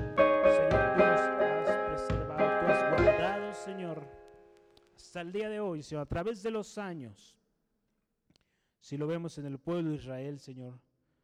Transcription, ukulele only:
0, 0, Header, 1, 2, 480
1, 0, Start_track
1, 0, Key_signature, -4, "minor"
1, 0, Tempo, 542495
1, 866, Time_signature, 4, 2, 24, 8
1, 1355, Tempo, 574163
1, 2315, Tempo, 610376
1, 7969, End_track
2, 0, Start_track
2, 0, Title_t, "Ukulele"
2, 0, Program_c, 0, 24
2, 0, Note_on_c, 0, 63, 42
2, 0, Note_on_c, 0, 68, 46
2, 0, Note_on_c, 0, 75, 53
2, 155, Note_on_c, 0, 73, 54
2, 159, Note_off_c, 0, 63, 0
2, 162, Note_off_c, 0, 68, 0
2, 163, Note_on_c, 0, 63, 59
2, 165, Note_on_c, 0, 68, 59
2, 170, Note_off_c, 0, 75, 0
2, 174, Note_on_c, 0, 75, 61
2, 373, Note_off_c, 0, 73, 0
2, 383, Note_off_c, 0, 63, 0
2, 384, Note_on_c, 0, 73, 51
2, 387, Note_off_c, 0, 68, 0
2, 393, Note_off_c, 0, 75, 0
2, 393, Note_on_c, 0, 63, 57
2, 398, Note_on_c, 0, 68, 56
2, 404, Note_on_c, 0, 75, 67
2, 620, Note_off_c, 0, 73, 0
2, 624, Note_on_c, 0, 67, 55
2, 628, Note_off_c, 0, 68, 0
2, 629, Note_off_c, 0, 63, 0
2, 632, Note_off_c, 0, 75, 0
2, 632, Note_on_c, 0, 60, 61
2, 639, Note_on_c, 0, 68, 60
2, 643, Note_on_c, 0, 75, 59
2, 855, Note_off_c, 0, 67, 0
2, 859, Note_off_c, 0, 60, 0
2, 864, Note_off_c, 0, 68, 0
2, 865, Note_on_c, 0, 67, 68
2, 870, Note_on_c, 0, 60, 75
2, 871, Note_off_c, 0, 75, 0
2, 874, Note_on_c, 0, 68, 71
2, 882, Note_on_c, 0, 75, 78
2, 1223, Note_off_c, 0, 75, 0
2, 1231, Note_off_c, 0, 67, 0
2, 1234, Note_off_c, 0, 60, 0
2, 1234, Note_on_c, 0, 75, 51
2, 1236, Note_off_c, 0, 68, 0
2, 1246, Note_on_c, 0, 68, 47
2, 1253, Note_on_c, 0, 60, 41
2, 1459, Note_off_c, 0, 75, 0
2, 1469, Note_off_c, 0, 68, 0
2, 1469, Note_on_c, 0, 75, 48
2, 1477, Note_off_c, 0, 60, 0
2, 1479, Note_on_c, 0, 68, 42
2, 1487, Note_on_c, 0, 60, 40
2, 2066, Note_on_c, 0, 67, 51
2, 2068, Note_off_c, 0, 60, 0
2, 2071, Note_on_c, 0, 60, 52
2, 2075, Note_off_c, 0, 68, 0
2, 2078, Note_on_c, 0, 68, 57
2, 2080, Note_off_c, 0, 75, 0
2, 2084, Note_on_c, 0, 75, 58
2, 2296, Note_off_c, 0, 67, 0
2, 2304, Note_off_c, 0, 60, 0
2, 2306, Note_on_c, 0, 67, 54
2, 2308, Note_off_c, 0, 68, 0
2, 2314, Note_on_c, 0, 60, 53
2, 2315, Note_off_c, 0, 75, 0
2, 2318, Note_on_c, 0, 68, 51
2, 2324, Note_on_c, 0, 75, 59
2, 2506, Note_off_c, 0, 75, 0
2, 2509, Note_on_c, 0, 72, 58
2, 2545, Note_off_c, 0, 67, 0
2, 2547, Note_off_c, 0, 60, 0
2, 2551, Note_off_c, 0, 68, 0
2, 2551, Note_on_c, 0, 65, 56
2, 2586, Note_on_c, 0, 68, 61
2, 2617, Note_on_c, 0, 75, 67
2, 6397, Note_off_c, 0, 72, 0
2, 6438, Note_off_c, 0, 65, 0
2, 6474, Note_off_c, 0, 68, 0
2, 6505, Note_off_c, 0, 75, 0
2, 7969, End_track
0, 0, End_of_file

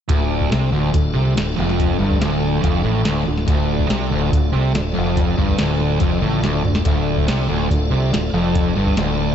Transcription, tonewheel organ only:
0, 0, Header, 1, 2, 480
1, 0, Start_track
1, 0, Key_signature, -1, "minor"
1, 0, Tempo, 422833
1, 99, Time_signature, 4, 2, 24, 8
1, 10608, End_track
2, 0, Start_track
2, 0, Title_t, "Tonewheel organ"
2, 0, Program_c, 0, 16
2, 117, Note_on_c, 0, 65, 64
2, 117, Note_on_c, 0, 69, 64
2, 129, Note_on_c, 0, 62, 65
2, 3917, Note_off_c, 0, 65, 0
2, 3917, Note_off_c, 0, 69, 0
2, 3922, Note_off_c, 0, 62, 0
2, 3953, Note_on_c, 0, 74, 69
2, 3955, Note_on_c, 0, 65, 62
2, 3960, Note_on_c, 0, 69, 65
2, 7746, Note_off_c, 0, 74, 0
2, 7747, Note_off_c, 0, 65, 0
2, 7749, Note_off_c, 0, 69, 0
2, 7797, Note_on_c, 0, 65, 62
2, 7812, Note_on_c, 0, 69, 61
2, 7815, Note_on_c, 0, 74, 68
2, 10608, Note_off_c, 0, 65, 0
2, 10608, Note_off_c, 0, 69, 0
2, 10608, Note_off_c, 0, 74, 0
2, 10608, End_track
0, 0, End_of_file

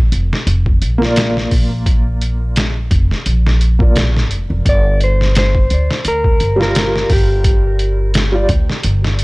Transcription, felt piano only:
0, 0, Header, 1, 2, 480
1, 0, Start_track
1, 0, Key_signature, -2, "minor"
1, 0, Tempo, 697674
1, 1280, Time_signature, 4, 2, 24, 8
1, 6355, End_track
2, 0, Start_track
2, 0, Title_t, "Felt piano"
2, 0, Program_c, 0, 0
2, 675, Note_on_c, 0, 58, 88
2, 700, Note_on_c, 0, 65, 79
2, 724, Note_on_c, 0, 74, 93
2, 1852, Note_off_c, 0, 58, 0
2, 1865, Note_off_c, 0, 65, 0
2, 1877, Note_off_c, 0, 74, 0
2, 2606, Note_on_c, 0, 58, 63
2, 2618, Note_on_c, 0, 65, 60
2, 2631, Note_on_c, 0, 74, 74
2, 2758, Note_off_c, 0, 58, 0
2, 2765, Note_off_c, 0, 65, 0
2, 2771, Note_off_c, 0, 74, 0
2, 4513, Note_on_c, 0, 55, 86
2, 4538, Note_on_c, 0, 65, 78
2, 4563, Note_on_c, 0, 70, 97
2, 5691, Note_off_c, 0, 55, 0
2, 5704, Note_off_c, 0, 65, 0
2, 5716, Note_off_c, 0, 70, 0
2, 5725, Note_on_c, 0, 55, 80
2, 5736, Note_on_c, 0, 65, 70
2, 5749, Note_on_c, 0, 74, 88
2, 5817, Note_off_c, 0, 55, 0
2, 5823, Note_off_c, 0, 65, 0
2, 5829, Note_off_c, 0, 74, 0
2, 6355, End_track
0, 0, End_of_file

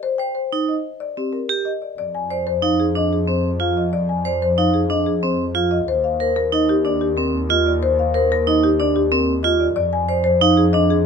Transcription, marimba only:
0, 0, Header, 1, 2, 480
1, 0, Start_track
1, 0, Tempo, 324324
1, 55, Time_signature, 6, 2, 24, 8
1, 16361, End_track
2, 0, Start_track
2, 0, Title_t, "Marimba"
2, 0, Program_c, 0, 12
2, 42, Note_on_c, 0, 72, 73
2, 271, Note_on_c, 0, 79, 58
2, 362, Note_off_c, 0, 72, 0
2, 516, Note_on_c, 0, 72, 58
2, 599, Note_off_c, 0, 79, 0
2, 840, Note_off_c, 0, 72, 0
2, 1013, Note_on_c, 0, 75, 49
2, 1326, Note_off_c, 0, 75, 0
2, 1484, Note_on_c, 0, 74, 65
2, 1736, Note_on_c, 0, 67, 52
2, 1803, Note_off_c, 0, 74, 0
2, 1964, Note_on_c, 0, 70, 52
2, 2047, Note_off_c, 0, 67, 0
2, 2283, Note_off_c, 0, 70, 0
2, 2446, Note_on_c, 0, 75, 55
2, 2691, Note_on_c, 0, 74, 48
2, 2764, Note_off_c, 0, 75, 0
2, 2916, Note_off_c, 0, 74, 0
2, 2934, Note_on_c, 0, 74, 69
2, 3176, Note_on_c, 0, 80, 58
2, 3247, Note_off_c, 0, 74, 0
2, 3418, Note_on_c, 0, 74, 56
2, 3487, Note_off_c, 0, 80, 0
2, 3651, Note_on_c, 0, 72, 78
2, 3728, Note_off_c, 0, 74, 0
2, 3889, Note_on_c, 0, 77, 55
2, 3966, Note_off_c, 0, 72, 0
2, 4138, Note_on_c, 0, 68, 58
2, 4205, Note_off_c, 0, 77, 0
2, 4388, Note_on_c, 0, 75, 77
2, 4448, Note_off_c, 0, 68, 0
2, 4629, Note_on_c, 0, 68, 54
2, 4692, Note_off_c, 0, 75, 0
2, 4859, Note_on_c, 0, 72, 58
2, 4932, Note_off_c, 0, 68, 0
2, 5168, Note_off_c, 0, 72, 0
2, 5332, Note_on_c, 0, 77, 58
2, 5581, Note_on_c, 0, 75, 51
2, 5646, Note_off_c, 0, 77, 0
2, 5815, Note_on_c, 0, 74, 71
2, 5889, Note_off_c, 0, 75, 0
2, 6054, Note_on_c, 0, 80, 54
2, 6127, Note_off_c, 0, 74, 0
2, 6307, Note_on_c, 0, 74, 53
2, 6366, Note_off_c, 0, 80, 0
2, 6545, Note_on_c, 0, 72, 77
2, 6611, Note_off_c, 0, 74, 0
2, 6779, Note_on_c, 0, 77, 67
2, 6851, Note_off_c, 0, 72, 0
2, 7011, Note_on_c, 0, 68, 61
2, 7088, Note_off_c, 0, 77, 0
2, 7254, Note_on_c, 0, 75, 74
2, 7326, Note_off_c, 0, 68, 0
2, 7494, Note_on_c, 0, 68, 57
2, 7566, Note_off_c, 0, 75, 0
2, 7735, Note_on_c, 0, 72, 55
2, 7806, Note_off_c, 0, 68, 0
2, 8047, Note_off_c, 0, 72, 0
2, 8213, Note_on_c, 0, 77, 53
2, 8452, Note_on_c, 0, 75, 61
2, 8526, Note_off_c, 0, 77, 0
2, 8706, Note_on_c, 0, 72, 85
2, 8766, Note_off_c, 0, 75, 0
2, 8940, Note_on_c, 0, 77, 57
2, 9011, Note_off_c, 0, 72, 0
2, 9185, Note_on_c, 0, 72, 62
2, 9249, Note_off_c, 0, 77, 0
2, 9416, Note_on_c, 0, 70, 87
2, 9490, Note_off_c, 0, 72, 0
2, 9673, Note_on_c, 0, 75, 63
2, 9727, Note_off_c, 0, 70, 0
2, 9906, Note_on_c, 0, 67, 67
2, 9973, Note_off_c, 0, 75, 0
2, 10145, Note_on_c, 0, 74, 78
2, 10211, Note_off_c, 0, 67, 0
2, 10374, Note_on_c, 0, 67, 55
2, 10450, Note_off_c, 0, 74, 0
2, 10609, Note_on_c, 0, 70, 59
2, 10686, Note_off_c, 0, 67, 0
2, 10925, Note_off_c, 0, 70, 0
2, 11091, Note_on_c, 0, 75, 65
2, 11340, Note_on_c, 0, 74, 59
2, 11406, Note_off_c, 0, 75, 0
2, 11583, Note_on_c, 0, 72, 91
2, 11649, Note_off_c, 0, 74, 0
2, 11828, Note_on_c, 0, 77, 63
2, 11890, Note_off_c, 0, 72, 0
2, 12061, Note_on_c, 0, 72, 73
2, 12131, Note_off_c, 0, 77, 0
2, 12312, Note_on_c, 0, 70, 90
2, 12369, Note_off_c, 0, 72, 0
2, 12553, Note_on_c, 0, 75, 66
2, 12613, Note_off_c, 0, 70, 0
2, 12779, Note_on_c, 0, 67, 74
2, 12853, Note_off_c, 0, 75, 0
2, 13024, Note_on_c, 0, 74, 91
2, 13088, Note_off_c, 0, 67, 0
2, 13257, Note_on_c, 0, 67, 70
2, 13330, Note_off_c, 0, 74, 0
2, 13492, Note_on_c, 0, 70, 70
2, 13568, Note_off_c, 0, 67, 0
2, 13806, Note_off_c, 0, 70, 0
2, 13956, Note_on_c, 0, 75, 67
2, 14206, Note_on_c, 0, 74, 61
2, 14280, Note_off_c, 0, 75, 0
2, 14426, Note_off_c, 0, 74, 0
2, 14444, Note_on_c, 0, 74, 102
2, 14693, Note_on_c, 0, 80, 69
2, 14763, Note_off_c, 0, 74, 0
2, 14934, Note_on_c, 0, 74, 64
2, 15006, Note_off_c, 0, 80, 0
2, 15155, Note_on_c, 0, 72, 92
2, 15247, Note_off_c, 0, 74, 0
2, 15415, Note_on_c, 0, 77, 69
2, 15480, Note_off_c, 0, 72, 0
2, 15647, Note_on_c, 0, 68, 74
2, 15727, Note_off_c, 0, 77, 0
2, 15881, Note_on_c, 0, 75, 91
2, 15964, Note_off_c, 0, 68, 0
2, 16139, Note_on_c, 0, 68, 69
2, 16202, Note_off_c, 0, 75, 0
2, 16361, Note_off_c, 0, 68, 0
2, 16361, End_track
0, 0, End_of_file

